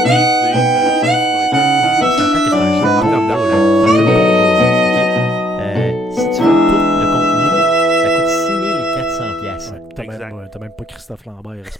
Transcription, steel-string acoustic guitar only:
0.00 0.55 B3 medium
0.05 0.51 B2 medium
0.05 0.85 D#4 medium
0.54 1.00 B2 medium
0.54 2.00 B3 medium
0.86 1.99 D#4 medium
1.02 1.48 B2 medium
1.52 1.82 C#3 medium
1.83 2.01 D#3 medium
2.00 2.47 E2 medium
2.00 2.17 B3 medium
2.17 3.01 D4 medium
2.52 2.82 F#2 medium
2.83 3.01 G#2 medium
3.01 3.48 A2 medium
3.01 4.03 E4 medium
3.52 3.85 G2 medium
3.86 4.05 A2 medium
4.05 4.55 B2 medium
4.05 6.38 F#3 medium
4.05 4.59 B3 medium
4.05 4.95 D#4 medium
4.05 5.75 A4 medium
4.59 5.12 B2 medium
4.59 6.16 B3 medium
4.96 6.37 D#4 medium
5.16 5.71 B2 medium
5.75 6.35 B2 medium
5.75 6.37 A4 medium
6.17 6.37 B3 medium
6.39 9.89 E2 medium
6.39 9.91 E3 medium
6.39 7.46 G#3 medium
6.45 7.49 D4 medium
6.45 7.46 G#4 medium
7.46 10.85 G#4 medium
7.52 10.91 B4 medium
7.58 10.97 E5 medium

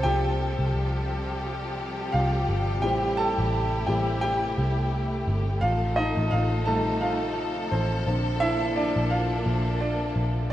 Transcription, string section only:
0.00 10.53 C3 medium
0.00 2.80 F3 medium
0.00 5.58 G3 medium
0.00 5.58 G4 medium
0.00 2.79 A4 medium
2.83 8.02 A3 medium
2.83 5.60 E4 medium
5.62 10.53 F3 medium
5.62 8.04 D#4 medium
5.62 10.53 A4 medium
8.05 10.53 A#3 medium
8.05 10.53 D4 medium

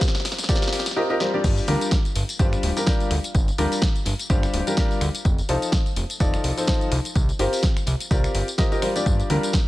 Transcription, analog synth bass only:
1.44 1.60 G1 loud
1.68 1.76 D2 medium
2.16 2.24 G1 medium
2.39 2.55 G1 loud
2.63 2.72 D1 medium
3.11 3.19 D2 loud
3.35 3.51 G1 loud
3.58 3.67 D2 medium
4.06 4.14 G1 medium
4.30 4.46 G1 loud
4.54 4.62 D1 medium
5.01 5.10 D2 loud
5.25 5.41 F1 loud
5.49 5.57 C2 medium
5.97 6.05 F1 medium
6.20 6.36 F1 loud
6.44 6.52 C2 medium
6.92 7.00 C2 loud
7.16 7.32 C2 loud
7.39 7.48 G1 medium
7.87 7.95 C2 medium
8.11 8.27 C2 loud
8.35 8.43 G1 medium
9.06 9.22 G1 medium
9.30 9.38 D2 medium

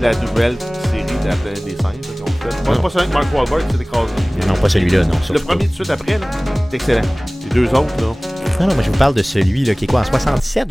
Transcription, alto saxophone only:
0.03 0.37 F#3 loud
0.60 1.28 F#3 loud
2.41 2.59 C#4 medium
2.65 2.83 G#3 medium
3.12 3.46 C#4 medium
6.22 6.40 C#4 medium
6.46 6.64 G#3 medium
6.93 7.00 F#3 medium
7.03 7.12 F#3 medium
7.65 7.99 F#3 loud
8.22 8.90 F#3 loud
10.03 10.21 C#4 medium
10.27 10.40 G#3 medium

